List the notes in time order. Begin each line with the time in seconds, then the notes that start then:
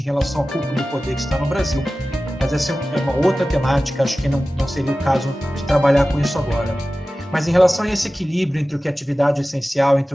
0.20 C2 A#3 C4 D4 D#4 C5, kick, closed hi-hat
0.35 closed hi-hat
0.48 A#3 D4 D#4 G4 D5, muted clean electric guitar stroke, closed hi-hat
0.62 C3 D#4, closed hi-hat
0.75 C4 F5, snare
0.90 closed hi-hat
1.02 C2 A#3 D4 D#4 A4, muted clean electric guitar stroke, closed hi-hat
1.10 A#4
1.17 A#3, closed hi-hat
1.31 D2 D#5, kick, closed hi-hat
1.44 C4, closed hi-hat
1.58 D#2 D5, muted clean electric guitar stroke, kick, closed hi-hat
1.72 C4, kick, closed hi-hat
1.85 C5, muted clean electric guitar stroke, snare
1.99 C2, closed hi-hat
2.12 A#1 D#4 D#5, kick, closed hi-hat
2.26 B1 A#3, closed hi-hat
2.40 C2 A#3 C4 D4 D#4 C5 D5, kick, closed hi-hat
2.55 closed hi-hat
2.68 A#3 D4 D#4 C5 D5, muted clean electric guitar stroke, closed hi-hat
2.81 C3 D#4, snare, closed hi-hat
2.94 C4 A#4, snare
3.09 C2, closed hi-hat
3.22 C3 A#3 D4 D#4 A#4 C5, muted clean electric guitar stroke, snare, closed hi-hat
3.36 A#3, snare, closed hi-hat
3.50 kick, closed hi-hat
3.63 C2 C4, closed hi-hat
3.77 C3, muted clean electric guitar stroke, kick, closed hi-hat
3.91 C4, closed hi-hat
4.05 snare
4.18 C2, kick, closed hi-hat
4.32 D#1 A#3, closed hi-hat
4.45 E1, closed hi-hat
4.59 F1 G3 D#4 F4 A4, kick, closed hi-hat
4.73 closed hi-hat
4.87 G3 D#4 F4 A4 D#5, muted clean electric guitar stroke, closed hi-hat
5.00 F2 D#4, snare, closed hi-hat
5.14 C4, snare
5.28 closed hi-hat
5.41 F1 G3 D#4 F4 A4, muted clean electric guitar stroke, closed hi-hat
5.55 A3, snare, closed hi-hat
5.69 G5, kick, closed hi-hat
5.81 C4, closed hi-hat
5.95 G1 F5, muted clean electric guitar stroke, kick, closed hi-hat
6.09 C4, kick, closed hi-hat
6.23 D#5, muted clean electric guitar stroke, snare
6.37 A1, closed hi-hat
6.50 G1 G3 A3 D4 F4 A4 D5, kick, closed hi-hat
6.59 A#3
6.64 F#1 A#3, closed hi-hat
6.78 G1 G3, closed hi-hat
6.93 closed hi-hat
7.05 G3 A#3 F4 A4, muted clean electric guitar stroke, closed hi-hat
7.19 G2 D4, snare, closed hi-hat
7.33 C4, snare
7.47 G1, closed hi-hat
7.60 G2 G3 A#3 F4 A4, muted clean electric guitar stroke, closed hi-hat
7.74 A#3, closed hi-hat
7.88 kick, closed hi-hat
8.01 G1 C4, closed hi-hat
8.15 G2, muted clean electric guitar stroke, kick, closed hi-hat
8.29 C4, closed hi-hat
8.44 snare
8.57 G1
8.70 F1 A#3, snare
8.84 F#1, snare